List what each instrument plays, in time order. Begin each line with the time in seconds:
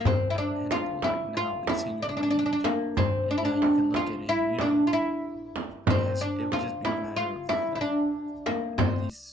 0.05 oud C4, darbuka dum, frame drum
0.30 oud E4
0.38 oud D4
0.71 oud F4, darbuka tek, frame drum
1.02 oud E4, darbuka tek, frame drum
1.35 oud F4, darbuka ka
1.67 oud E4, darbuka tek, frame drum
2.01 oud D4, darbuka ka
2.09 oud D4
2.17 oud D4
2.23 oud D4
2.31 oud D4, darbuka ka
2.39 oud D4
2.46 oud D4
2.53 oud D4
2.64 oud A#3, darbuka tek, frame drum
2.97 oud C4, frame drum, darbuka dum
3.31 oud D4
3.38 oud E4
3.45 oud D4
3.62 darbuka tek, frame drum
3.94 oud F4, darbuka tek, frame drum
4.28 oud E4, darbuka ka
4.59 oud D4, darbuka tek, frame drum
4.87 oud F4
4.92 oud E4, darbuka ka
5.25 darbuka ka
5.56 darbuka tek, frame drum
5.87 oud C4, frame drum, darbuka dum
6.21 oud D4
6.52 oud F4, darbuka tek, frame drum
6.85 oud E4, darbuka tek, frame drum
7.16 oud F4, darbuka ka
7.49 oud E4, darbuka tek, frame drum
7.75 oud E4
7.81 oud D4, darbuka ka
8.14 darbuka ka
8.46 oud A#3, darbuka tek, frame drum
8.78 oud C4, darbuka dum, frame drum